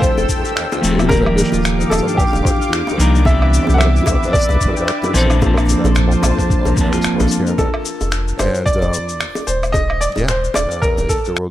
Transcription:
Already playing: clean electric guitar F3 A3 C4 G4, harp D4 E4 G4 A4, analog synth pad A4 G5 E6
0.00 grand piano C5, kick, shaker
0.18 sub bass F1, harp A4, high bongo, shaker
0.29 kick, shaker
0.45 harp G4, shaker
0.57 finger snap, shaker
0.72 harp F4, high bongo, shaker
0.81 sub bass D#1, clean electric guitar F3 A3 C4 E4 A4, shaker
0.99 harp E4, low woodblock, shaker
1.07 clean electric guitar F3 A#3 D5, analog synth pad G4 F5 D6, grand piano A#4, kick, high bongo
1.11 clean electric guitar D#3 G4, shaker
1.26 harp G4, low woodblock
1.38 shaker
1.52 sub bass D#1, harp F4, high bongo, shaker
1.65 finger snap, shaker
1.80 harp D#4, shaker
1.90 sub bass D#1, grand piano A4, high bongo, low woodblock, shaker
2.07 harp D4, shaker
2.17 grand piano G4, kick, shaker
2.33 sub bass D#1, harp G4, high bongo, shaker
2.45 kick, shaker
2.61 harp F4, shaker
2.73 finger snap, shaker
2.87 harp D#4, high bongo, shaker
2.97 sub bass C2, clean electric guitar F3 A#3 D4 D#4 A#4, shaker
3.14 harp D4, shaker
3.23 clean electric guitar E3 B3 C4, analog synth pad B4 E5, grand piano E5, kick, high bongo, shaker
3.29 clean electric guitar D4 G4
3.42 harp B4, low woodblock
3.54 shaker
3.67 sub bass C2, harp G4, high bongo, shaker
3.74 grand piano F#5
3.78 grand piano E5, finger snap, shaker
3.96 harp E4, shaker
4.06 sub bass C2, kick, high bongo, low woodblock, shaker
4.23 harp D4, shaker
4.33 grand piano D5, kick, shaker
4.49 sub bass C2, harp B4, high bongo, shaker
4.61 kick, shaker
4.77 harp G4, shaker
4.88 finger snap, shaker
5.04 harp E4, high bongo, shaker
5.13 sub bass A#1, clean electric guitar E3 B3 C4 D4 A4, grand piano C5, shaker
5.30 harp D4, low woodblock, shaker
5.39 clean electric guitar F3 A#3 C4, analog synth pad C5 A5, kick, high bongo, shaker
5.45 clean electric guitar D4 A5
5.57 harp A#4, low woodblock, shaker
5.69 shaker
5.84 sub bass A#1, harp A4, high bongo, shaker
5.96 finger snap, shaker
6.11 harp F4, shaker
6.23 sub bass A#1, high bongo, low woodblock, shaker
6.38 harp D4, kick, shaker
6.50 kick, shaker
6.65 sub bass A#1, harp A#4, high bongo, shaker
6.74 clean electric guitar F3 A#3 C4, kick, shaker
6.79 clean electric guitar D4 A5
6.93 harp F4, finger snap, shaker
7.04 finger snap, shaker
7.19 sub bass A#1, harp A4, high bongo, shaker
7.31 shaker
7.47 harp A#4, shaker
7.58 grand piano A4, kick, high bongo, shaker
7.74 low woodblock
7.85 shaker
8.01 sub bass F1, high bongo, shaker
8.12 finger snap, shaker
8.28 shaker
8.39 sub bass F1, grand piano C5, high bongo, low woodblock, shaker
8.55 shaker
8.66 grand piano D5, kick, shaker
8.82 sub bass F1, high bongo, shaker
8.94 shaker
9.09 shaker
9.21 finger snap, shaker
9.35 high bongo, shaker
9.47 sub bass D#1, grand piano C5, shaker
9.63 low woodblock, shaker
9.72 grand piano D#5, kick, high bongo, shaker
9.90 low woodblock
10.01 grand piano D5, shaker
10.16 sub bass D#1, high bongo, shaker
10.28 grand piano C5, finger snap, shaker
10.44 shaker
10.54 sub bass D#1, grand piano D5, high bongo, low woodblock, shaker
10.71 shaker
10.82 grand piano A#4, kick, shaker
10.98 sub bass D#1, high bongo, shaker
11.09 grand piano A4, kick, shaker
11.25 shaker

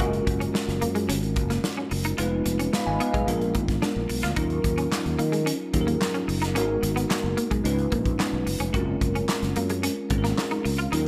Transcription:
Already playing: tine electric piano D#5 G#5
0.00 fretless electric bass F#1, tine electric piano G#3 C#4 F4 F#4 A#4, kick, closed hi-hat
0.13 closed hi-hat
0.27 fretless electric bass F#1, muted clean electric guitar stroke, kick, closed hi-hat
0.40 clean electric guitar C#4, closed hi-hat
0.54 muted clean electric guitar stroke, snare
0.68 fretless electric bass F#1, snare, closed hi-hat
0.81 fretless electric bass F#2, clean electric guitar A#3, closed hi-hat
0.95 clean electric guitar G#3, closed hi-hat
1.09 fretless electric bass G#1, clean electric guitar C#4, closed hi-hat
1.23 closed hi-hat
1.36 fretless electric bass F#1, muted clean electric guitar stroke, kick, closed hi-hat
1.50 clean electric guitar A#3, snare, closed hi-hat
1.64 snare
1.77 clean electric guitar C#4
1.91 fretless electric bass F#1, muted clean electric guitar stroke, open hi-hat
2.04 clean electric guitar D#4, closed hi-hat
2.17 fretless electric bass F1, tine electric piano G#3 B3 D#4 F4 B4, clean electric guitar F4, closed hi-hat
2.46 fretless electric bass F1, muted clean electric guitar stroke, closed hi-hat
2.59 clean electric guitar C#4, closed hi-hat
2.73 tine electric piano F5 B5, muted clean electric guitar stroke, snare
2.86 fretless electric bass G#1, tine electric piano D#5 G#5
3.00 clean electric guitar B3, tine electric piano B4 F5, closed hi-hat
3.14 fretless electric bass B1, clean electric guitar G#3, tine electric piano G#4 D#5, kick, closed hi-hat
3.26 fretless electric bass A#1, tine electric piano G#3 B3 D4 F4 A#4, closed hi-hat
3.41 closed hi-hat
3.55 fretless electric bass G#1, clean electric guitar A#3, kick, closed hi-hat
3.68 kick, snare, closed hi-hat
3.82 clean electric guitar D4, snare
3.96 fretless electric bass A#1
4.09 fretless electric bass B1, muted clean electric guitar stroke, open hi-hat
4.22 fretless electric bass D2, clean electric guitar F4, snare, closed hi-hat
4.36 fretless electric bass D#2, tine electric piano F#3 C#4 D#4 F4 A#4, clean electric guitar D#4, kick, closed hi-hat
4.50 closed hi-hat
4.64 fretless electric bass D#2, muted clean electric guitar stroke, kick, closed hi-hat
4.78 clean electric guitar C#4, closed hi-hat
4.92 muted clean electric guitar stroke, snare, clap
5.05 fretless electric bass D#2, closed hi-hat
5.19 fretless electric bass D#3, clean electric guitar A#3, closed hi-hat
5.32 clean electric guitar G#3, closed hi-hat
5.46 clean electric guitar C#4, closed hi-hat
5.73 fretless electric bass D#2, tine electric piano F#3 C#4 D#4 F4 G#4, muted clean electric guitar stroke, kick, closed hi-hat
5.81 tine electric piano A#4
5.87 clean electric guitar A#3, closed hi-hat
6.01 snare, clap
6.14 clean electric guitar C#4, closed hi-hat
6.28 fretless electric bass F#1, muted clean electric guitar stroke, open hi-hat
6.42 clean electric guitar D#4, snare, closed hi-hat
6.55 fretless electric bass G#1, tine electric piano G#3 B3 D#4 F#4 A#4, clean electric guitar C#4, closed hi-hat
6.83 fretless electric bass G#1, muted clean electric guitar stroke, closed hi-hat
6.96 clean electric guitar B3, closed hi-hat
7.10 muted clean electric guitar stroke, snare, clap
7.24 fretless electric bass F#1
7.37 clean electric guitar A#3, closed hi-hat
7.51 fretless electric bass B1, clean electric guitar G#3, kick, closed hi-hat
7.64 fretless electric bass C#2, tine electric piano G#3 C#4 D#4 F4 B4, closed hi-hat
7.79 closed hi-hat
7.92 fretless electric bass A#1, clean electric guitar A#3, kick, closed hi-hat
8.06 kick, closed hi-hat
8.19 clean electric guitar B3, snare, clap
8.33 fretless electric bass B1
8.46 fretless electric bass F#1, muted clean electric guitar stroke, open hi-hat
8.60 fretless electric bass F1, clean electric guitar C#4, closed hi-hat
8.73 fretless electric bass F#1, tine electric piano G#3 C4 C#4 F4 A#4, clean electric guitar F#4, kick, closed hi-hat
9.01 fretless electric bass F#1, muted clean electric guitar stroke, kick, closed hi-hat
9.15 clean electric guitar C#4, closed hi-hat
9.29 muted clean electric guitar stroke, snare, clap
9.42 fretless electric bass F#1, snare, closed hi-hat
9.56 fretless electric bass F#2, clean electric guitar A#3, closed hi-hat
9.70 clean electric guitar G#3, closed hi-hat
9.83 clean electric guitar C#4, closed hi-hat
10.10 fretless electric bass G#1, tine electric piano G#3 C4 C#4 F4 G#4, muted clean electric guitar stroke, kick, closed hi-hat
10.18 tine electric piano A#4
10.24 clean electric guitar A#3, snare, closed hi-hat
10.38 snare, clap
10.51 clean electric guitar D#4, closed hi-hat
10.65 fretless electric bass C#2, muted clean electric guitar stroke, open hi-hat
10.78 clean electric guitar F4, closed hi-hat
10.92 fretless electric bass D#2, tine electric piano F#3 C#4 D#4 F4 A#4, clean electric guitar D#4, closed hi-hat

